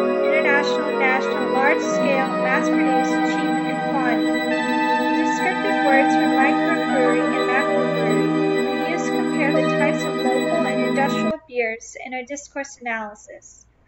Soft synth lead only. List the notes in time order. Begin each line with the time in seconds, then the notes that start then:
Already playing: C#5
0.44 B4
0.90 A#4
1.33 B4
1.82 D#5
2.72 G5
4.50 A5
5.40 G5
6.31 D#5
6.89 F#5
6.99 D#5
7.06 D5
7.14 D#5
7.20 D5
9.54 D#5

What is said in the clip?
international, national, large scale, mass produced, cheap, and quantity. The descriptive words for microbrewery and macrobrewery can be used to compare the types of local and industrial beers in our discourse analysis.